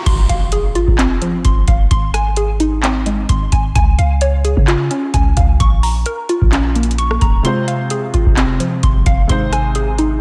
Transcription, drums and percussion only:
0.06 kick, closed hi-hat, crash
0.29 closed hi-hat
0.52 closed hi-hat
0.75 closed hi-hat
0.88 kick
0.99 clap, closed hi-hat
1.22 closed hi-hat
1.45 kick, closed hi-hat
1.68 kick, closed hi-hat
1.91 kick, closed hi-hat
2.14 cross-stick, closed hi-hat
2.36 closed hi-hat
2.60 closed hi-hat
2.83 clap, closed hi-hat
3.06 closed hi-hat
3.29 kick, closed hi-hat
3.52 kick, closed hi-hat
3.75 kick, closed hi-hat
3.99 closed hi-hat
4.21 closed hi-hat
4.45 closed hi-hat
4.57 kick
4.68 clap, closed hi-hat
4.91 closed hi-hat
5.14 kick, closed hi-hat
5.37 kick, closed hi-hat
5.60 kick, closed hi-hat
5.83 open hi-hat
6.06 closed hi-hat
6.29 closed hi-hat
6.42 kick
6.52 clap, closed hi-hat
6.75 closed hi-hat
6.83 closed hi-hat
6.91 closed hi-hat
6.98 closed hi-hat
7.11 cross-stick
7.21 kick, closed hi-hat
7.45 closed hi-hat
7.68 closed hi-hat
7.90 closed hi-hat
8.14 closed hi-hat
8.26 kick
8.37 clap, closed hi-hat
8.60 closed hi-hat
8.83 kick, closed hi-hat
9.06 kick, closed hi-hat
9.29 kick, closed hi-hat
9.53 cross-stick, closed hi-hat
9.75 closed hi-hat
9.98 closed hi-hat

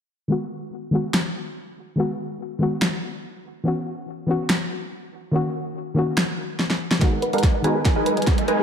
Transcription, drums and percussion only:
1.14 finger snap, snare
2.82 finger snap, snare
4.50 finger snap, snare
6.17 finger snap, snare
6.59 snare
6.70 snare
6.91 snare
7.01 kick, snare, closed hi-hat
7.22 closed hi-hat
7.33 closed hi-hat
7.38 closed hi-hat
7.43 kick, snare, closed hi-hat
7.64 closed hi-hat
7.85 kick, snare, closed hi-hat
8.06 closed hi-hat
8.17 closed hi-hat
8.22 closed hi-hat
8.27 kick, snare, closed hi-hat
8.38 closed hi-hat
8.48 closed hi-hat

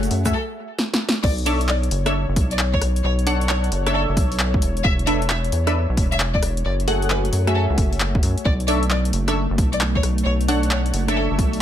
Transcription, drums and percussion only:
0.03 closed hi-hat, shaker
0.11 open hi-hat
0.26 kick, cross-stick, closed hi-hat, shaker
0.79 snare
0.94 snare
1.09 snare
1.24 kick, crash
1.38 closed hi-hat
1.46 open hi-hat
1.61 closed hi-hat
1.69 clap
1.83 closed hi-hat
1.91 open hi-hat
2.06 cross-stick, closed hi-hat
2.36 kick, open hi-hat
2.51 closed hi-hat
2.59 clap
2.74 kick
2.82 cross-stick, open hi-hat
2.96 closed hi-hat
3.19 closed hi-hat
3.27 open hi-hat
3.41 closed hi-hat
3.49 clap
3.64 closed hi-hat
3.72 open hi-hat
3.87 cross-stick, closed hi-hat
4.17 kick, open hi-hat
4.32 open hi-hat
4.39 clap
4.54 kick
4.62 open hi-hat
4.77 closed hi-hat
4.85 kick
4.99 closed hi-hat
5.07 open hi-hat
5.22 closed hi-hat
5.30 clap
5.45 closed hi-hat
5.52 open hi-hat
5.67 cross-stick, closed hi-hat
5.97 kick, open hi-hat
6.12 closed hi-hat
6.20 clap
6.35 kick
6.43 cross-stick, open hi-hat
6.57 closed hi-hat
6.80 closed hi-hat
6.88 open hi-hat
7.02 closed hi-hat
7.10 clap
7.25 closed hi-hat
7.33 open hi-hat
7.47 cross-stick, closed hi-hat
7.78 kick, open hi-hat
7.93 open hi-hat
8.00 clap
8.15 kick
8.23 open hi-hat
8.38 closed hi-hat
8.45 kick
8.60 closed hi-hat
8.68 open hi-hat
8.83 closed hi-hat
8.90 clap
9.05 closed hi-hat
9.13 open hi-hat
9.28 cross-stick, closed hi-hat
9.58 kick, open hi-hat
9.73 closed hi-hat
9.81 clap
9.95 kick
10.03 cross-stick, open hi-hat
10.18 closed hi-hat
10.41 closed hi-hat
10.48 open hi-hat
10.63 closed hi-hat
10.71 clap
10.86 closed hi-hat
10.94 open hi-hat
11.08 cross-stick, closed hi-hat
11.39 kick, open hi-hat
11.53 open hi-hat

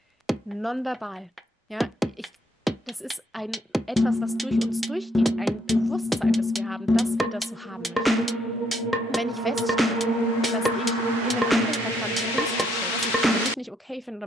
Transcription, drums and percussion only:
0.29 kick
0.51 closed hi-hat
0.94 closed hi-hat
1.16 closed hi-hat
1.38 closed hi-hat
1.80 kick, closed hi-hat
2.02 kick
2.24 closed hi-hat
2.67 kick, closed hi-hat
2.89 closed hi-hat
3.10 closed hi-hat
3.53 closed hi-hat
3.75 kick
3.96 closed hi-hat, high conga
4.40 closed hi-hat
4.51 high conga
4.61 closed hi-hat
4.83 closed hi-hat
5.15 high conga
5.26 kick, closed hi-hat
5.47 kick
5.69 closed hi-hat, high conga
6.12 kick, closed hi-hat
6.23 high conga
6.34 closed hi-hat
6.56 closed hi-hat
6.88 high conga
6.99 closed hi-hat
7.20 kick, cross-stick
7.42 closed hi-hat
7.85 closed hi-hat
7.96 cross-stick
8.07 snare, closed hi-hat
8.28 closed hi-hat
8.71 open hi-hat
8.93 cross-stick
9.14 kick, cross-stick, closed hi-hat
9.58 closed hi-hat
9.69 cross-stick
9.79 snare, closed hi-hat
10.01 closed hi-hat
10.44 kick, open hi-hat
10.65 kick, cross-stick
10.87 closed hi-hat
11.30 closed hi-hat
11.42 cross-stick
11.52 snare, closed hi-hat
11.73 closed hi-hat
12.16 open hi-hat
12.38 cross-stick
12.60 kick, cross-stick, closed hi-hat
13.03 closed hi-hat
13.14 cross-stick
13.24 snare, closed hi-hat
13.46 closed hi-hat

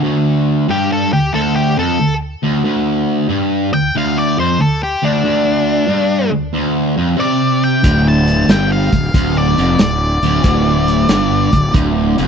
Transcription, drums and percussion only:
7.84 kick, closed hi-hat
8.28 closed hi-hat
8.49 snare, closed hi-hat
8.92 kick, closed hi-hat
9.14 kick, closed hi-hat
9.58 closed hi-hat
9.79 snare, closed hi-hat
10.23 closed hi-hat
10.44 kick, closed hi-hat
10.88 closed hi-hat
11.09 snare, closed hi-hat
11.53 kick, closed hi-hat
11.74 kick, closed hi-hat
12.18 closed hi-hat

